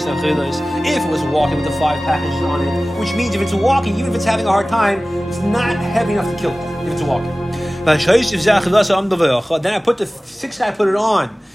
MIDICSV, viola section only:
0, 0, Header, 1, 2, 480
1, 0, Start_track
1, 0, Key_signature, -4, "minor"
1, 0, Tempo, 914634
1, 730, Time_signature, 6, 3, 24, 8
1, 730, Tempo, 1027397
1, 1210, Tempo, 1181102
1, 1690, Tempo, 1360544
1, 2170, Tempo, 1304348
1, 3925, End_track
2, 0, Start_track
2, 0, Title_t, "Viola section"
2, 0, Program_c, 0, 48
2, 0, Note_on_c, 0, 53, 37
2, 0, Note_on_c, 0, 63, 37
2, 224, Note_off_c, 0, 53, 0
2, 224, Note_off_c, 0, 63, 0
2, 236, Note_on_c, 0, 53, 43
2, 236, Note_on_c, 0, 63, 44
2, 718, Note_off_c, 0, 53, 0
2, 718, Note_off_c, 0, 63, 0
2, 732, Note_on_c, 0, 53, 36
2, 734, Note_on_c, 0, 61, 40
2, 957, Note_off_c, 0, 53, 0
2, 957, Note_off_c, 0, 61, 0
2, 963, Note_on_c, 0, 53, 39
2, 963, Note_on_c, 0, 61, 37
2, 1675, Note_off_c, 0, 53, 0
2, 1675, Note_off_c, 0, 61, 0
2, 1690, Note_on_c, 0, 61, 32
2, 1692, Note_on_c, 0, 53, 36
2, 2161, Note_off_c, 0, 61, 0
2, 2162, Note_off_c, 0, 53, 0
2, 2169, Note_on_c, 0, 65, 36
2, 2171, Note_on_c, 0, 53, 36
2, 3481, Note_off_c, 0, 65, 0
2, 3483, Note_off_c, 0, 53, 0
2, 3925, End_track
0, 0, End_of_file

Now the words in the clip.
it was walking with the five packages on it, which means if it's walking, even if it's having a hard time, it's not heavy enough to kill it. If it's walking. Then I put the sixth guy put it on.